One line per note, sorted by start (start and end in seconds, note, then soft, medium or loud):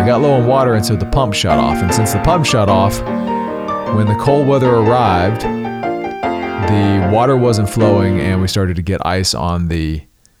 0.00 0.27 D#2 loud
0.00 0.17 F#3 medium
0.00 1.08 F#4 medium
0.00 1.08 D#5 medium
0.00 1.11 F#5 loud
0.34 0.55 D#3 medium
0.34 0.56 A#3 medium
0.34 0.56 D#4 medium
0.73 1.06 A#2 medium
1.12 1.33 D#3 medium
1.12 1.34 A#3 medium
1.12 1.34 D#4 medium
1.50 1.82 A#1 loud
1.50 1.82 A#2 medium
1.50 1.69 F4 medium
1.50 1.70 F5 loud
1.71 1.89 G4 medium
1.71 1.90 G5 loud
1.89 2.21 F1 loud
1.89 2.21 F2 loud
1.89 2.26 A4 medium
1.89 2.29 A5 loud
2.28 2.50 F3 medium
2.28 2.50 A#3 medium
2.28 2.50 D4 medium
2.28 2.47 A#4 medium
2.28 2.48 A#5 loud
2.48 2.68 D5 medium
2.48 2.68 D6 loud
2.68 3.00 A#1 loud
2.68 2.99 A#2 loud
2.68 3.24 C5 loud
2.68 3.27 C6 loud
3.06 3.40 D#2 loud
3.06 3.30 G3 medium
3.27 3.65 A#4 medium
3.27 3.67 A#5 loud
3.47 3.69 G3 medium
3.47 3.69 A#3 medium
3.47 3.69 D#4 medium
3.68 3.87 D5 medium
3.68 3.87 D6 loud
3.86 4.20 A#2 medium
3.86 4.05 C5 medium
3.86 4.06 C6 loud
4.07 4.25 A#4 medium
4.07 4.26 A#5 loud
4.26 4.48 G3 medium
4.26 4.48 A#3 medium
4.26 4.48 D#4 medium
4.26 4.63 A4 medium
4.26 4.65 A5 loud
4.65 4.98 F2 loud
4.65 4.84 A#4 loud
4.65 4.84 A#5 loud
4.86 5.04 A4 medium
4.86 5.05 A5 loud
5.05 5.27 F3 medium
5.05 5.27 A#3 medium
5.05 5.27 D4 medium
5.05 5.42 G4 medium
5.05 5.44 G5 loud
5.44 5.77 A#2 medium
5.44 5.63 A4 medium
5.44 5.63 A5 loud
5.65 5.83 G4 medium
5.65 5.84 G5 medium
5.83 6.05 F3 medium
5.83 6.05 A#3 medium
5.83 6.05 D4 medium
5.83 6.02 F4 medium
5.83 6.03 F5 loud
6.04 6.22 G4 medium
6.04 6.23 G5 medium
6.23 6.57 F2 loud
6.23 6.46 A3 medium
6.23 6.42 F4 medium
6.23 6.43 F5 loud
6.43 6.62 G4 medium
6.43 6.62 G5 medium
6.62 6.84 F3 medium
6.62 6.85 A3 medium
6.62 6.85 D#4 medium
6.62 6.82 A4 medium
6.62 6.82 A5 loud
6.83 7.01 G4 medium
6.83 7.02 G5 medium
7.02 7.36 C2 medium
7.02 7.78 F4 medium
7.02 7.78 C5 medium
7.02 7.81 F5 medium
7.42 7.64 F3 medium
7.42 7.64 A3 medium
7.42 7.65 D#4 medium
7.80 8.24 A#2 loud
7.80 8.25 F3 loud
7.80 8.25 D4 loud
7.80 8.25 F4 loud
7.80 8.25 A#4 loud
7.80 8.25 D5 loud
7.80 8.25 A#5 medium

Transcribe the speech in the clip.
It got low on water, and so the pump shut off. And since the pump shut off, when the cold weather arrived, the water wasn't flowing, and we started to get ice on the